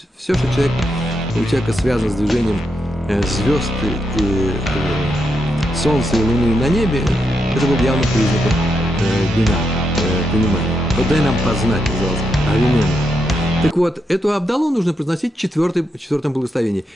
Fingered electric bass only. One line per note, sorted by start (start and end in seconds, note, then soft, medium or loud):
0.34 0.79 B0 medium
0.82 1.27 E1 medium
1.30 1.75 A1 medium
1.78 3.18 E1 medium
3.22 4.63 B0 medium
4.67 5.59 D1 medium
5.63 6.07 E1 medium
6.10 7.02 D1 medium
7.07 7.52 B0 medium
7.55 7.99 E1 medium
8.03 8.47 B0 medium
8.51 8.95 E1 medium
8.99 9.43 A1 loud
9.47 10.86 E1 loud
10.90 12.30 B0 loud
12.34 13.26 D1 medium
13.29 13.71 E1 loud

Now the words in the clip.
Все, что человек, у человека связано с движением э, звезд и э, солнца и луны на небе, это, это был явным признаком э, бина, э, понимания. Вот дай нам познать, назывался Авинену. Так вот, эту Абдалу нужно произносить в четвертом, четвертом благословении.